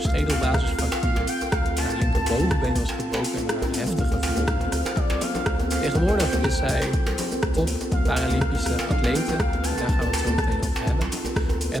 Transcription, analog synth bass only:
X:1
M:4/4
L:1/16
Q:"Swing 16ths" 1/4=122
K:Ddor
V:1 name="Analog synth bass" clef=bass
D,,3 D,,3 D,, z2 C,, z2 D,,3 z | D,,3 D,,3 D,, z8 z | D,,3 D,,3 D,, z2 C,, z2 D,,3 z | D,,3 D,,3 D,, z2 C,, z2 D,,3 z |
D,,3 D,,3 D,, z2 C,, z2 D,,3 z | D,,3 D,,3 D,, z2 C,, z2 D,,3 z |]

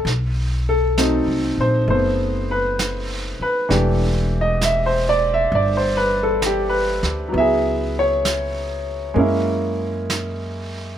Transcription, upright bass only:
X:1
M:4/4
L:1/8
Q:"Swing" 1/4=66
K:Bphr
V:1 name="Upright bass" clef=bass
B,,,2- (3B,,, C,, _B,,, F,,,3 z | E,,,4 G,,,3 D,, | ^C,,4 F,,4 |]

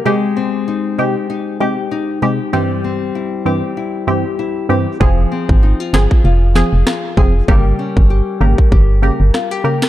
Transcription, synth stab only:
X:1
M:4/4
L:1/16
Q:"Swing 16ths" 1/4=97
K:Fm
V:1 name="Synth stab"
[C,A,G]4 z2 [C,A,G] z3 [C,A,G] z3 [C,A,G] z | [G,,=E,CG]4 z2 [G,,E,CG] z3 [G,,E,CG] z3 [G,,E,CG] z | [F,CA]4 z2 [F,CA] z3 [F,CA] z3 [F,CA] z | [D,B,G]4 z2 [D,B,G] z3 [D,B,G] z3 [D,B,G] z |]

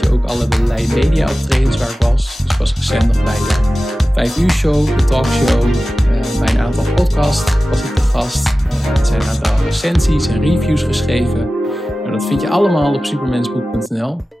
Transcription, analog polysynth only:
X:1
M:4/4
L:1/16
Q:1/4=121
K:Fm
V:1 name="Analog polysynth"
z6 z [A,DEFB]3 z3 [A,DEFB] z2 | z6 z [A,EFGc] z [A,EFGc]2 [A,EFGc]4- [A,EFGc] | z6 z [B,=DFGB]3 [B,DFGB]3 [B,DFGB] [A,CEGB]2- | [A,CEGB]6- [A,CEGB] [A,CEGB] z [A,CEGB]2 [A,CEGB]4- [A,CEGB] |
z6 z [A,DEFB]3 z3 [A,DEFB] z2 | [A,EFGc]16- | [A,EFGc]16 |]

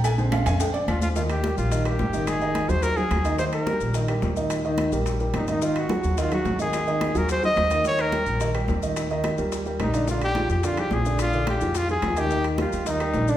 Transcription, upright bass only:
X:1
M:4/4
L:1/8
Q:1/4=215
K:Eb
V:1 name="Upright bass" clef=bass
B,,,3 F,,3 E,,2- | E,,3 B,,,3 A,,,2- | A,,,3 E,,3 E,,2- | E,,3 B,,,3 E,,2- |
E,,3 B,,,3 A,,,2- | A,,,3 E,,3 A,,,2- | A,,,3 E,,3 E,,2- | E,,3 B,,,3 E,,2- |
E,,3 E,,3 B,,,2- | B,,,3 F,,3 B,,,2- | B,,,3 F,,3 E,,2- | E,,3 E,,3 B,,,2 |]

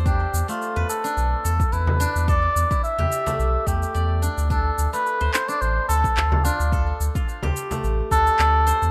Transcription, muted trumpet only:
X:1
M:4/4
L:1/16
Q:"Swing 16ths" 1/4=108
K:Ddor
V:1 name="Muted trumpet"
G3 F3 A6 B4 | d4 e6 G4 z2 | A3 B3 c d c2 A4 F2- | F2 z8 A6 |]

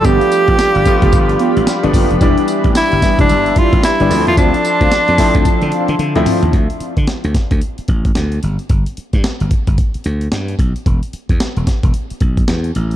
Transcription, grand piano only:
X:1
M:4/4
L:1/16
Q:"Swing 16ths" 1/4=111
K:Ddor
V:1 name="Grand piano"
[F,A,B,D]4 z2 [F,A,B,F]4- [F,A,B,F] z2 [F,A,B,D]2 z | [E,G,B,D]4 z2 [E,G,B,E]4- [E,G,B,E] z2 [E,G,B,D] [F,A,CE]2- | [F,A,CE]4 z2 [F,A,CE]4- [F,A,CE] z2 [F,A,CE]2 z | z16 |
z16 | z16 |]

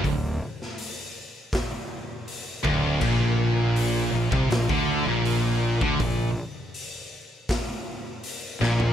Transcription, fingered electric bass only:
X:1
M:4/4
L:1/16
Q:1/4=80
K:Bblyd
V:1 name="Fingered electric bass" clef=bass
D,,,2 z12 D,,,2 | B,,,6 B,,, C,, B,,, D,,2 B,,,4 D,, | B,,,2 z12 B,,,2 |]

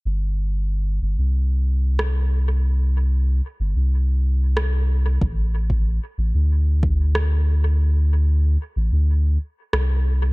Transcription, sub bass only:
X:1
M:4/4
L:1/16
Q:1/4=93
K:Cmix
V:1 name="Sub bass" clef=bass
G,,,6 G,,, C,,8- C,,- | C,,4- C,, z G,,, C,,8- C,, | A,,,4- A,,, z A,,, D,,8- D,,- | D,,4- D,, z A,,, D,,3 z2 C,,4 |]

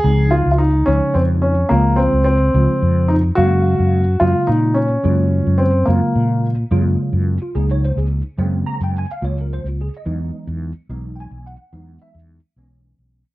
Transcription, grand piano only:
X:1
M:6/8
L:1/16
Q:3/8=72
K:Gblyd
V:1 name="Grand piano"
^G2 F3/2 F/2 E2 D2 C2 D2 | B,2 C2 C6 E2 | G6 F2 E2 D2- | D4 C2 B,4- B,/2 z3/2 |
z12 | z12 | z12 | z12 |]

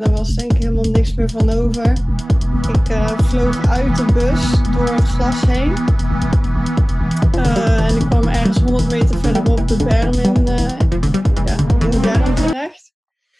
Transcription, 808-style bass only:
X:1
M:4/4
L:1/16
Q:1/4=134
K:C
V:1 name="808-style bass" clef=bass
z E,,, E,,, z2 E,,, E,,, E,,, z E,,, E,,, z2 E,,, E,,, z | z E,,, E,,, z2 E,,, E,,, E,,, z E,,, E,,, z2 E,,, E,,, z | z E,,, E,,, z2 E,,, E,,, E,,, z E,,, E,,, z2 E,,, E,,, z | z E,,, E,,, z2 E,,, E,,, E,,, z E,,, E,,, z2 E,,, E,,, z |
z E,,, E,,, z2 E,,, E,,, E,,, z E,,, E,,, z2 E,,, E,,, z | z E,,, E,,, z2 E,,, E,,, E,,, z E,,, E,,, z2 E,,, E,,, z | z E,,, E,,, z2 E,,, E,,, E,,, z E,,, E,,, z2 E,,, E,,, z |]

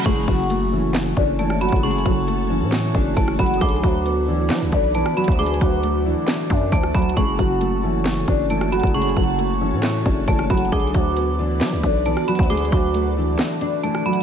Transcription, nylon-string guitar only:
X:1
M:4/4
L:1/8
Q:1/4=135
K:F#m
V:1 name="Nylon-string guitar"
[G,G] [F,F]2 [E,E]2 [Dd] [E,E] [F,F] | [G,G] [F,F]2 [E,E]2 [Dd] [E,E] [F,F] | [G,G] [F,F]2 [E,E]2 [Dd] [E,E] [F,F] | [G,G] [F,F]2 [E,E]2 [Dd] [E,E] [F,F] |
[G,G] [F,F]2 [E,E]2 [Dd] [E,E] [F,F] | [G,G] [F,F]2 [E,E]2 [Dd] [E,E] [F,F] | [G,G] [F,F]2 [E,E]2 [Dd] [E,E] [F,F] | [G,G] [F,F]2 [E,E]2 [Dd] [E,E] [F,F] |]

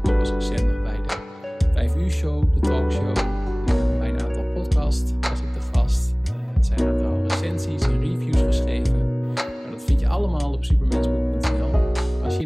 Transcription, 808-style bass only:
X:1
M:4/4
L:1/16
Q:"Swing 16ths" 1/4=58
K:B
V:1 name="808-style bass" clef=bass
=G,,,2 G,,,2 z2 =D,,3 D,,2 =G,, G,,,2 B,,,2- | B,,,2 B,,,4 B,,,2 B,, B,,,2 F,,3 B,,2 | B,,,2 B,,2 z2 B,,,3 B,,,3 B,,, B,,,2 F,, |]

